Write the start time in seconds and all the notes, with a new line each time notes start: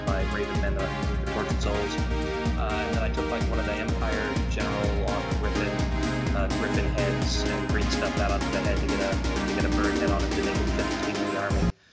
Already playing: G#3, riser
0.07 C#3 G#3 C#4 F4 G#4 C#5, kick, snare, closed hi-hat, shaker
0.19 G#3 C#4 F4 G#4, shaker
0.31 closed hi-hat, shaker
0.43 shaker
0.55 kick, snare, closed hi-hat, shaker
0.67 shaker
0.79 G#3 C#4 F4 G4, closed hi-hat, shaker
0.91 shaker
1.03 kick, snare, closed hi-hat, shaker
1.15 shaker
1.26 G#3 C#4 F4 G4, closed hi-hat, shaker
1.39 shaker
1.50 kick, snare, closed hi-hat, shaker
1.62 G#3 C#4 F4 G#4, shaker
1.74 D#2 D#3 A#3 D#4 G4 A#4, closed hi-hat, shaker
1.86 shaker
1.98 kick, snare, closed hi-hat, shaker
2.10 A#3 D#4 G4 A#4, shaker
2.22 closed hi-hat, shaker
2.34 shaker
2.45 kick, snare, closed hi-hat, shaker
2.58 shaker
2.69 A#3 D#4 G4 A#4, closed hi-hat, shaker
2.81 shaker
2.93 kick, snare, closed hi-hat, shaker
3.05 shaker
3.17 A#3 D#4 G4 A#4, closed hi-hat, shaker
3.29 shaker
3.41 kick, snare, closed hi-hat, shaker
3.53 A#3 D#4 G4 A#4, shaker
3.65 closed hi-hat, shaker
3.77 shaker
3.88 A#2 C#3 F3 C4 C#4 F4 A#4 C5, kick, snare, closed hi-hat, shaker
4.00 C4 C#4 F4 A#4, shaker
4.12 snare, closed hi-hat, shaker
4.24 shaker
4.36 kick, snare, closed hi-hat, shaker
4.48 shaker
4.60 C4 C#4 F4 A#4, snare, closed hi-hat, shaker
4.72 shaker
4.84 kick, snare, closed hi-hat, shaker
4.96 shaker
5.07 C4 C#4 F4 A#4, snare, closed hi-hat, shaker
5.20 shaker
5.31 kick, snare, closed hi-hat, shaker
5.43 C4 C#4 F4 A#4, shaker
5.55 C2 C3 G#3 C4 D#4 G#4, snare, closed hi-hat, shaker
5.67 shaker
5.79 kick, snare, closed hi-hat, shaker
5.91 C3 G#3 C4 D#4 G#4, shaker
6.03 snare, open hi-hat, shaker
6.15 shaker
6.26 kick, snare, closed hi-hat, shaker
6.38 shaker
6.50 C3 G#3 C4 D#4 G#4, snare, open hi-hat, shaker
6.62 shaker
6.74 kick, snare, closed hi-hat, shaker
6.86 shaker
6.98 C3 G#3 C4 D#4 G#4, snare, open hi-hat, shaker
7.10 shaker
7.22 kick, snare, closed hi-hat, shaker
7.33 C3 G#3 C4 D#4 G#4, shaker
7.46 snare, open hi-hat, shaker
7.57 shaker
7.69 C#2 C#3 G#3 C#4 F4 G#4, kick, snare, closed hi-hat, shaker
7.81 G#3 C#4 F4 G#4, snare, shaker
7.93 snare, open hi-hat, shaker
8.05 snare, shaker
8.17 kick, snare, closed hi-hat, shaker
8.29 snare, shaker
8.40 G#3 C#4 F4 A#4, snare, open hi-hat, shaker
8.53 snare, shaker
8.65 kick, snare, closed hi-hat, shaker
8.77 snare, shaker
8.88 G#3 C#4 F4 A#4, snare, open hi-hat, shaker
9.00 snare, shaker
9.12 kick, snare, closed hi-hat, shaker
9.24 G#3 C#4 F4 A#4, snare, shaker
9.36 D#2 D#3 G3 A#3 D#4 G4 A#4, snare, open hi-hat, shaker
9.48 snare, shaker
9.60 kick, snare, closed hi-hat, shaker
9.72 G3 A#3 D#4 G4, snare, shaker
9.84 snare, open hi-hat, shaker
9.96 snare, shaker
10.07 kick, snare, closed hi-hat, shaker
10.19 snare, shaker
10.31 G3 A#3 D#4 G4, snare, open hi-hat, shaker
10.43 snare, shaker
10.55 G#2 G#3 C4 D#4 F4 C5, kick, snare, closed hi-hat, shaker
10.67 snare, shaker
10.79 G#3 C4 D#4 F4, snare, open hi-hat, shaker
10.91 snare, shaker
11.03 snare, closed hi-hat, shaker
11.15 G#3 C4 D#4 F4, snare, shaker
11.27 open hi-hat, shaker
11.39 shaker
11.50 C#3 F3 A#3 C4 C#4 F4 C5, kick, closed hi-hat, crash, downlifter, shaker
11.62 A#1 G#4, shaker